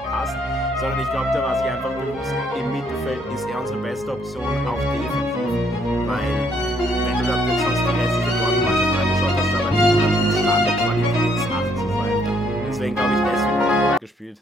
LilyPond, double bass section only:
\new Staff \with { instrumentName = "Double bass section" } { \clef bass \time 3/4 \key aes \major \tempo 4 = 168 c,4 c,4 c,4 | c,4 c,4 c,4 | des,4 des,4 ees,4 | aes,,4 aes,,4 aes,,4 |
\key fis \major cis,8. r16 cis,8. r16 cis,8 r8 | ais,,8. r16 ais,,8. r16 cis,4 | b,,2. | ais,,2. |
\key des \major ges,,2. | aes,,2. | bes,,2 ges,,4 | aes,,2~ aes,,8 r8 |
des,4 des,4 des,4 | }